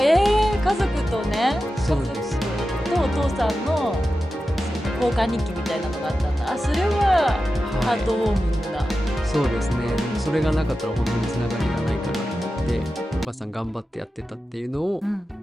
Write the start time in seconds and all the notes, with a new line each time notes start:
Already playing: G#3 D#4 F4 C5
0.00 F4 G#4 C5
0.15 A#1, kick, closed hi-hat
0.26 G#1, snare, closed hi-hat
0.42 snare, closed hi-hat
0.52 G#1 G#3 D#4 F4 C5, kick, closed hi-hat
0.70 snare, closed hi-hat
0.78 A#1 G#3 C#4 F4 A#4, kick, closed hi-hat
0.97 closed hi-hat
1.07 kick, closed hi-hat
1.23 G#1 C#4 F4 G#4 A#4, closed hi-hat
1.34 snare, closed hi-hat
1.50 C2, closed hi-hat
1.61 C#4 F4 G#4 A#4, closed hi-hat
1.77 A#1, kick, closed hi-hat
1.88 A#1, kick, closed hi-hat
2.05 closed hi-hat
2.14 C#4 F4 G#4 A#4, closed hi-hat
2.31 C2 D#4 G#4, kick, closed hi-hat
2.42 A#1 G4 C5, snare, closed hi-hat
2.58 C#4 F4 G#4 A#4 D#5, snare, closed hi-hat
2.68 A#1 G#4 C#5, closed hi-hat
2.85 C#4 F4 G#4 A#4, snare, closed hi-hat
2.94 D#2 G3 C#4 D#4 A4, kick, closed hi-hat
3.03 A#4
3.13 closed hi-hat
3.23 kick, closed hi-hat
3.39 C#2 C#4 D#4 G4 A#4, closed hi-hat
3.50 snare, closed hi-hat
3.67 F2, closed hi-hat
3.76 C#4 D#4 G4 A#4, closed hi-hat
3.94 D#2, kick, closed hi-hat
4.04 D#2, kick, closed hi-hat
4.21 closed hi-hat
4.30 C#4 D#4 G4 A#4, closed hi-hat
4.48 F2, kick, closed hi-hat
4.58 D#2, snare, closed hi-hat
4.75 snare, closed hi-hat
4.84 C#2 G#3 C#4 F4 C5, kick, closed hi-hat
5.02 snare, closed hi-hat
5.12 kick, closed hi-hat
5.29 closed hi-hat
5.39 kick, closed hi-hat
5.55 C#2 C#4 F4 G#4 C5, closed hi-hat
5.66 snare, closed hi-hat
5.83 C2, closed hi-hat
5.93 C#4 F4 G#4 C5, closed hi-hat
6.10 D#2, kick, closed hi-hat
6.20 C#2, kick, closed hi-hat
6.37 closed hi-hat
6.47 C#4 F4 G#4 C5, closed hi-hat
6.64 C#2 D#5 G#5, kick, closed hi-hat
6.74 D#2 C5 F5, snare, closed hi-hat
6.91 C#4 F4 G#4 A#4 C5 D#5, snare, closed hi-hat
7.01 C#2 G#4 C#5, kick, closed hi-hat
7.18 C#4 F4 G4 G#4 C5, closed hi-hat
7.27 G#1 G#3 D#4 F4 C5, kick, closed hi-hat
7.45 closed hi-hat
7.55 kick, closed hi-hat
7.72 F1 D#4 F4 G#4 C5, closed hi-hat
7.82 snare, closed hi-hat
7.99 A#1, closed hi-hat
8.09 D#4 F4 G#4 C5, closed hi-hat
8.26 G#1, kick, closed hi-hat
8.36 G#1, kick, closed hi-hat
8.53 closed hi-hat
8.63 D#4 F4 G#4 C5, closed hi-hat
8.80 A#1, kick, closed hi-hat
8.90 G#1 F4 A#4, snare, closed hi-hat
9.07 G4 C5, snare, closed hi-hat
9.17 G#1 A#4 D#5, kick, closed hi-hat
9.34 C5 F5, snare, closed hi-hat
9.43 A#1 G#3 C#4 F4 A#4, kick, closed hi-hat
9.61 closed hi-hat
9.71 kick, closed hi-hat
9.88 G#1 C#4 F4 G#4 A#4, closed hi-hat
9.98 snare, closed hi-hat
10.15 C2, closed hi-hat
10.25 C#4 F4 G#4 A#4, closed hi-hat
10.42 A#1, kick, closed hi-hat
10.52 A#1, kick, closed hi-hat
10.70 closed hi-hat
10.79 C#4 F4 G#4 A#4, closed hi-hat
10.96 C2, kick, closed hi-hat
11.06 A#1 G#3 C#4 F4 A#4, snare, closed hi-hat
11.23 C#4 F4 G#4 A#4, snare, closed hi-hat
11.34 A#1, closed hi-hat
11.50 C#4 F4 G#4 A#4, snare, closed hi-hat
11.59 D#2 G3 C#4 D#4 A#4, kick, closed hi-hat
11.77 closed hi-hat
11.88 kick, closed hi-hat
12.04 C#2 C#4 D#4 G4 A#4, closed hi-hat
12.15 snare, closed hi-hat
12.31 F2, closed hi-hat
12.41 C#4 D#4 G4 A#4, closed hi-hat
12.58 D#2, kick, closed hi-hat
12.68 D#2, kick, closed hi-hat
12.86 closed hi-hat
12.95 C#4 D#4 G4 A#4, closed hi-hat
13.13 F2, kick, closed hi-hat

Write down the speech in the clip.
ってえー、家族とね。そうです。家族とお父さんのその交換日記みたいなのがあったんだ。あそれはハはい。ートウォーミングな、そうですね、うん。でもそれがなかったら本当につながりがないからって言って、お母さん頑張ってやってたっていうのを、うん。